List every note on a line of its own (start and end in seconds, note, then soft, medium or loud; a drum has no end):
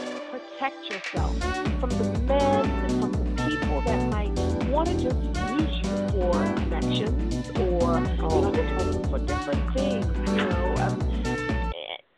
0.00 0.18 B2 loud
0.00 0.17 D4 medium
0.00 0.17 B4 medium
0.00 0.17 A5 medium
0.00 riser medium
0.06 closed hi-hat medium
0.06 tambourine soft
0.06 shaker soft
0.18 1.16 E4 medium
0.18 1.16 D5 medium
0.18 1.16 G5 medium
0.92 clap medium
1.05 clap loud
1.16 1.26 D2 loud
1.16 1.36 F#3 medium
1.16 1.36 A3 medium
1.16 1.36 C#4 medium
1.16 1.90 D4 medium
1.16 1.36 D4 medium
1.16 1.37 A4 medium
1.16 1.90 C#5 medium
1.16 1.89 F#5 medium
1.16 kick loud
1.16 closed hi-hat medium
1.16 crash loud
1.16 tambourine medium
1.16 shaker soft
1.29 tambourine soft
1.29 high conga loud
1.29 shaker soft
1.41 1.51 D1 medium
1.41 1.61 F#4 medium
1.41 open hi-hat loud
1.41 tambourine loud
1.41 shaker medium
1.54 closed hi-hat medium
1.54 tambourine soft
1.54 shaker soft
1.65 1.75 D2 medium
1.65 1.79 F#3 medium
1.65 1.79 A3 medium
1.65 1.79 C#4 medium
1.65 1.79 D4 medium
1.65 1.79 C#5 medium
1.65 kick loud
1.65 snare loud
1.65 closed hi-hat medium
1.65 tambourine medium
1.65 shaker soft
1.79 low conga loud
1.79 shaker soft
1.90 2.17 G2 loud
1.90 2.10 G3 medium
1.90 2.10 B3 medium
1.90 2.10 D4 medium
1.90 2.10 F#4 medium
1.90 4.10 B4 medium
1.90 2.10 D5 medium
1.90 2.88 F#5 medium
1.90 2.88 G5 medium
1.90 open hi-hat loud
1.90 tambourine medium
1.90 high conga medium
1.90 low conga loud
1.90 shaker medium
2.03 closed hi-hat medium
2.03 tambourine soft
2.03 shaker soft
2.14 2.25 G1 medium
2.14 kick loud
2.14 closed hi-hat medium
2.14 tambourine medium
2.14 shaker soft
2.28 2.37 G3 medium
2.28 2.37 B3 medium
2.28 2.37 D4 medium
2.28 2.38 F#4 medium
2.28 2.38 B4 loud
2.28 snare soft
2.28 shaker soft
2.40 2.58 G2 loud
2.40 2.51 G3 loud
2.40 2.51 B3 medium
2.40 2.51 D4 medium
2.40 2.51 F#4 medium
2.40 2.51 A4 loud
2.40 open hi-hat loud
2.40 tambourine loud
2.40 shaker medium
2.52 2.74 G3 medium
2.52 2.74 B3 medium
2.52 2.74 D4 medium
2.52 2.74 F#4 medium
2.52 2.89 A4 medium
2.52 2.74 E5 medium
2.52 closed hi-hat medium
2.52 tambourine soft
2.52 high conga loud
2.52 shaker soft
2.64 2.74 G1 loud
2.64 kick loud
2.64 snare loud
2.64 closed hi-hat medium
2.64 tambourine medium
2.64 shaker soft
2.77 2.86 G3 medium
2.77 2.86 B3 medium
2.77 2.86 D4 medium
2.77 2.86 F#4 medium
2.77 2.86 B4 loud
2.77 shaker soft
2.89 3.07 B2 loud
2.89 3.11 F#3 medium
2.89 3.11 A3 medium
2.89 3.11 B3 medium
2.89 4.11 D4 medium
2.89 3.11 D4 medium
2.89 3.11 F#4 medium
2.89 4.11 A5 medium
2.89 open hi-hat loud
2.89 tambourine medium
2.89 shaker medium
3.01 closed hi-hat medium
3.01 tambourine soft
3.01 shaker soft
3.13 3.23 B1 loud
3.13 3.33 F#3 medium
3.13 3.33 A3 medium
3.13 3.33 B3 medium
3.13 3.33 D4 medium
3.13 3.33 A4 medium
3.13 kick loud
3.13 closed hi-hat medium
3.13 tambourine medium
3.13 shaker soft
3.26 snare soft
3.26 tambourine soft
3.26 high conga loud
3.26 shaker soft
3.38 3.48 B2 medium
3.38 4.07 A4 loud
3.38 open hi-hat loud
3.38 tambourine loud
3.38 shaker medium
3.51 3.60 B1 soft
3.51 closed hi-hat soft
3.51 tambourine soft
3.51 shaker soft
3.62 3.72 B1 loud
3.62 3.75 F#3 medium
3.62 3.75 A3 medium
3.62 3.75 B3 medium
3.62 3.76 D4 medium
3.62 3.76 C#5 medium
3.62 kick loud
3.62 snare loud
3.62 closed hi-hat medium
3.62 tambourine medium
3.62 shaker soft
3.76 low conga medium
3.76 shaker soft
3.86 4.14 B2 loud
3.86 4.07 F#3 medium
3.86 4.07 A3 medium
3.86 4.07 B3 medium
3.86 4.07 D4 medium
3.86 4.07 B4 medium
3.86 kick medium
3.86 open hi-hat loud
3.86 tambourine loud
3.86 high conga medium
3.86 low conga loud
3.86 shaker medium
4.00 closed hi-hat medium
4.00 tambourine soft
4.00 shaker soft
4.12 4.21 E2 medium
4.12 5.09 E4 medium
4.12 5.09 D5 medium
4.12 5.09 G5 medium
4.12 kick loud
4.12 closed hi-hat medium
4.12 tambourine medium
4.12 shaker soft
4.24 4.34 E3 medium
4.24 4.34 G3 medium
4.24 4.34 B3 medium
4.24 4.34 D4 medium
4.24 4.34 G4 loud
4.24 shaker soft
4.36 4.55 E1 medium
4.36 4.47 E3 medium
4.36 4.47 G3 medium
4.36 4.48 B3 medium
4.36 4.48 D4 medium
4.36 4.48 F#4 loud
4.36 open hi-hat loud
4.36 tambourine loud
4.36 shaker medium
4.49 4.71 E3 medium
4.49 4.71 G3 medium
4.49 4.71 B3 medium
4.49 4.71 D4 medium
4.49 4.71 B4 loud
4.49 closed hi-hat medium
4.49 tambourine soft
4.49 high conga loud
4.49 shaker soft
4.61 4.71 E2 loud
4.61 kick loud
4.61 snare loud
4.61 closed hi-hat medium
4.61 tambourine medium
4.61 shaker soft
4.74 4.83 E3 medium
4.74 4.83 G3 medium
4.74 4.83 B3 medium
4.74 4.83 D4 medium
4.74 4.83 G4 loud
4.74 shaker soft
4.85 5.04 E1 loud
4.85 5.07 E3 medium
4.85 5.07 G3 medium
4.85 5.08 B3 medium
4.85 5.08 D4 medium
4.85 5.08 F#4 medium
4.85 open hi-hat loud
4.85 tambourine medium
4.85 shaker medium
4.98 closed hi-hat medium
4.98 tambourine soft
4.98 shaker soft
5.10 5.20 D2 loud
5.10 5.30 F#3 medium
5.10 5.30 A3 medium
5.10 5.30 C#4 medium
5.10 5.83 D4 medium
5.10 5.30 D4 medium
5.10 5.30 A4 medium
5.10 5.83 C#5 medium
5.10 5.83 F#5 medium
5.10 kick loud
5.10 closed hi-hat medium
5.10 tambourine medium
5.10 shaker soft
5.23 tambourine soft
5.23 high conga loud
5.23 shaker soft
5.34 5.44 D1 medium
5.34 5.54 F#4 loud
5.34 open hi-hat loud
5.34 tambourine medium
5.34 shaker medium
5.47 closed hi-hat soft
5.47 tambourine soft
5.47 shaker soft
5.59 5.69 D2 medium
5.59 5.72 F#3 medium
5.59 5.72 A3 medium
5.59 5.72 C#4 medium
5.59 5.72 D4 medium
5.59 5.73 C#5 medium
5.59 kick loud
5.59 snare loud
5.59 closed hi-hat medium
5.59 tambourine medium
5.59 shaker soft
5.73 low conga medium
5.73 shaker soft
5.84 6.10 G2 loud
5.84 6.03 G3 medium
5.84 6.03 B3 medium
5.84 6.04 D4 medium
5.84 6.04 F#4 medium
5.84 8.03 B4 medium
5.84 6.04 D5 medium
5.84 6.81 F#5 medium
5.84 6.81 G5 medium
5.84 open hi-hat loud
5.84 tambourine loud
5.84 high conga medium
5.84 low conga medium
5.84 shaker medium
5.97 closed hi-hat medium
5.97 tambourine soft
5.97 shaker soft
6.08 6.18 G1 medium
6.08 kick loud
6.08 closed hi-hat medium
6.08 shaker soft
6.21 6.31 G3 medium
6.21 6.31 B3 medium
6.21 6.31 D4 medium
6.21 6.31 F#4 medium
6.21 6.31 B4 loud
6.21 snare soft
6.21 shaker soft
6.33 6.52 G2 medium
6.33 6.44 G3 medium
6.33 6.44 B3 medium
6.33 6.44 D4 medium
6.33 6.53 E4 medium
6.33 6.44 F#4 medium
6.33 6.45 A4 loud
6.33 open hi-hat loud
6.33 tambourine medium
6.33 shaker medium
6.46 6.67 G3 medium
6.46 6.68 B3 medium
6.46 6.68 D4 medium
6.46 6.68 F#4 medium
6.46 6.68 E5 medium
6.46 closed hi-hat soft
6.46 tambourine soft
6.46 high conga loud
6.46 shaker soft
6.57 6.67 G1 loud
6.57 kick loud
6.57 snare loud
6.57 closed hi-hat medium
6.57 tambourine medium
6.57 shaker soft
6.70 6.79 G3 medium
6.70 6.80 B3 medium
6.70 6.80 D4 medium
6.70 6.80 F#4 medium
6.70 6.80 B4 loud
6.70 shaker soft
6.82 7.01 B2 loud
6.82 7.04 F#3 medium
6.82 7.04 A3 medium
6.82 7.04 B3 medium
6.82 8.04 D4 medium
6.82 7.04 D4 medium
6.82 7.05 F#4 medium
6.82 8.04 A5 medium
6.82 open hi-hat loud
6.82 tambourine medium
6.82 shaker medium
6.95 closed hi-hat medium
6.95 tambourine soft
6.95 shaker soft
7.07 7.16 B1 loud
7.07 7.26 F#3 medium
7.07 7.26 A3 medium
7.07 7.27 B3 medium
7.07 7.27 D4 medium
7.07 7.27 A4 medium
7.07 kick loud
7.07 closed hi-hat medium
7.07 tambourine soft
7.07 shaker soft
7.19 snare soft
7.19 tambourine soft
7.19 high conga loud
7.19 shaker soft
7.31 7.41 B2 medium
7.31 open hi-hat loud
7.31 tambourine medium
7.31 shaker medium
7.44 7.54 B1 soft
7.44 closed hi-hat soft
7.44 tambourine soft
7.44 shaker soft
7.55 7.66 B1 medium
7.55 7.69 F#3 medium
7.55 7.69 A3 medium
7.55 7.69 B3 medium
7.55 7.69 D4 medium
7.55 7.69 C#5 medium
7.55 kick loud
7.55 snare loud
7.55 closed hi-hat medium
7.55 tambourine soft
7.55 shaker soft
7.69 low conga medium
7.69 shaker soft
7.80 8.07 B2 loud
7.80 8.00 F#3 medium
7.80 8.00 A3 medium
7.80 8.00 B3 medium
7.80 8.00 D4 medium
7.80 8.01 B4 medium
7.80 kick medium
7.80 open hi-hat loud
7.80 tambourine loud
7.80 high conga medium
7.80 low conga loud
7.80 shaker medium
7.94 8.11 F#4 medium
7.94 closed hi-hat soft
7.94 tambourine soft
7.94 shaker soft
8.05 8.15 E2 medium
8.05 9.03 E4 medium
8.05 9.03 D5 medium
8.05 9.03 G5 medium
8.05 kick loud
8.05 closed hi-hat medium
8.05 tambourine medium
8.05 shaker soft
8.18 8.28 E3 medium
8.18 8.28 G3 medium
8.18 8.28 B3 medium
8.18 8.28 D4 medium
8.18 8.28 G4 loud
8.18 shaker soft
8.30 8.48 E1 loud
8.30 8.41 E3 medium
8.30 8.41 G3 medium
8.30 8.41 B3 medium
8.30 8.41 D4 medium
8.30 8.41 F#4 loud
8.30 open hi-hat loud
8.30 tambourine medium
8.30 shaker medium
8.42 8.64 E3 medium
8.42 8.64 G3 medium
8.42 8.64 B3 medium
8.42 8.65 D4 medium
8.42 8.65 B4 medium
8.42 closed hi-hat soft
8.42 tambourine soft
8.42 high conga loud
8.42 shaker soft
8.54 8.64 E2 loud
8.54 8.92 A4 loud
8.54 kick loud
8.54 snare loud
8.54 closed hi-hat medium
8.54 tambourine soft
8.54 shaker soft
8.67 8.76 E3 medium
8.67 8.76 G3 medium
8.67 8.76 B3 medium
8.67 8.76 D4 medium
8.67 8.77 G4 loud
8.67 shaker soft
8.79 8.97 E1 loud
8.79 9.01 E3 medium
8.79 9.01 G3 medium
8.79 9.01 B3 medium
8.79 9.01 D4 medium
8.79 9.01 F#4 medium
8.79 open hi-hat loud
8.79 tambourine medium
8.79 shaker medium
8.92 closed hi-hat medium
8.92 tambourine soft
8.92 shaker soft
9.03 9.13 D2 loud
9.03 9.23 F#3 medium
9.03 9.23 A3 medium
9.03 9.23 C#4 medium
9.03 9.77 D4 medium
9.03 9.23 D4 medium
9.03 9.24 A4 medium
9.03 9.77 C#5 medium
9.03 9.76 F#5 medium
9.03 kick loud
9.03 closed hi-hat medium
9.03 tambourine soft
9.03 shaker soft
9.16 tambourine soft
9.16 high conga loud
9.16 shaker soft
9.28 9.38 D1 medium
9.28 9.48 F#4 medium
9.28 open hi-hat loud
9.28 tambourine medium
9.28 shaker medium
9.42 closed hi-hat soft
9.42 tambourine soft
9.42 shaker soft
9.53 9.62 D2 medium
9.53 9.66 F#3 medium
9.53 9.66 A3 medium
9.53 9.66 C#4 medium
9.53 9.66 D4 medium
9.53 9.66 C#5 medium
9.53 kick loud
9.53 snare loud
9.53 closed hi-hat medium
9.53 tambourine soft
9.53 shaker soft
9.67 low conga medium
9.67 shaker soft
9.77 10.04 G2 loud
9.77 9.97 G3 medium
9.77 9.97 B3 medium
9.77 9.97 D4 medium
9.77 9.97 F#4 medium
9.77 10.75 B4 medium
9.77 9.97 D5 medium
9.77 10.75 F#5 medium
9.77 10.75 G5 medium
9.77 open hi-hat loud
9.77 tambourine medium
9.77 high conga medium
9.77 low conga medium
9.77 shaker medium
9.91 closed hi-hat soft
9.91 tambourine soft
9.91 shaker soft
10.02 10.12 G1 medium
10.02 kick loud
10.02 closed hi-hat medium
10.02 tambourine medium
10.02 shaker soft
10.15 10.24 G3 medium
10.15 10.24 B3 medium
10.15 10.25 D4 medium
10.15 10.25 F#4 medium
10.15 10.25 B4 loud
10.15 snare soft
10.15 shaker soft
10.26 10.45 G2 medium
10.26 10.37 G3 loud
10.26 10.38 B3 medium
10.26 10.38 D4 medium
10.26 10.38 F#4 medium
10.26 10.38 A4 loud
10.26 open hi-hat loud
10.26 tambourine medium
10.26 shaker medium
10.39 10.61 G3 medium
10.39 10.61 B3 medium
10.39 10.61 D4 medium
10.39 10.61 F#4 medium
10.39 10.76 A4 medium
10.39 10.61 E5 medium
10.39 closed hi-hat soft
10.39 tambourine soft
10.39 high conga medium
10.39 shaker soft
10.51 10.61 G1 medium
10.51 kick loud
10.51 snare loud
10.51 closed hi-hat medium
10.51 tambourine medium
10.51 shaker soft
10.64 10.73 G3 medium
10.64 10.73 B3 medium
10.64 10.73 D4 medium
10.64 10.73 F#4 medium
10.64 10.73 B4 loud
10.64 shaker soft
10.76 10.94 B2 loud
10.76 10.97 F#3 medium
10.76 10.98 A3 medium
10.76 10.98 B3 medium
10.76 11.73 D4 medium
10.76 10.98 D4 medium
10.76 10.98 F#4 medium
10.76 11.73 B4 medium
10.76 11.73 A5 medium
10.76 open hi-hat loud
10.76 tambourine medium
10.76 shaker medium
10.89 closed hi-hat medium
10.89 tambourine soft
10.89 shaker soft
11.00 11.10 B1 loud
11.00 11.20 F#3 medium
11.00 11.20 A3 medium
11.00 11.20 B3 medium
11.00 11.20 D4 medium
11.00 11.20 A4 medium
11.00 kick loud
11.00 closed hi-hat medium
11.00 tambourine medium
11.00 shaker soft
11.13 snare soft
11.13 tambourine soft
11.13 high conga medium
11.13 shaker soft
11.25 11.34 B2 medium
11.25 11.73 A4 loud
11.25 open hi-hat loud
11.25 tambourine loud
11.25 shaker medium
11.38 11.47 B1 soft
11.38 closed hi-hat medium
11.38 tambourine soft
11.38 shaker soft
11.49 11.59 B1 medium
11.49 11.62 F#3 medium
11.49 11.62 A3 medium
11.49 11.62 B3 medium
11.49 11.62 D4 medium
11.49 11.63 C#5 medium
11.49 kick loud
11.49 snare loud
11.49 closed hi-hat medium
11.49 tambourine soft
11.49 shaker soft
11.63 low conga medium
11.63 shaker soft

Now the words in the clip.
protect yourself from the men, from the people that might want to just use you for connections or Oh, you know, man. just for for different things? You know, um, eh,